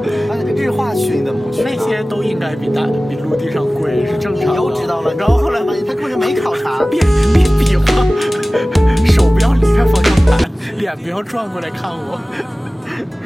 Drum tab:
CC |----------------|----------------|----------------|----------------|
HH |x-x-x-x----xxx--|x-x-x-x----x-xx-|x-x-x-x----xxx--|----------------|
CP |----------------|----------------|----------------|----------------|
SD |----------------|----------------|----------------|o---------------|
BD |----------------|----------------|----------------|o---------------|

CC |x---------------|----------------|
HH |x-x-x-x----xxx--|x-x-x-x----x-xo-|
CP |--------x-------|------------x---|
SD |--------o-------|------------o--o|
BD |o--o------------|o--o---------o--|